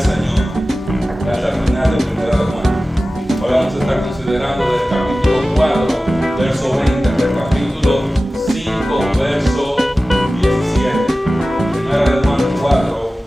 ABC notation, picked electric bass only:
X:1
M:4/4
L:1/16
Q:"Swing 16ths" 1/4=92
K:Amix
V:1 name="Picked electric bass" clef=bass
E,,,2 z3 B,,, z G,,, z A,,, z B,,, G,,, z =F,,, z | E,,,2 z3 E,, z D,, z8 | A,,,2 z3 E,, z A,,, z C,, z E,, B,,, z ^A,,, z | A,,,2 z3 A,, z G,, A,,,2 z3 B,,, B,,, ^A,,, |
A,,,2 z3 E,, z A,,, z C,, z E,, B,,, z ^A,,, z |]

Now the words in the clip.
Señor. Casi al final de primera de Juan. Hoy vamos a estar considerando del capítulo 4, verso 20, hasta el capítulo 5, verso 17. Primera de Juan 4,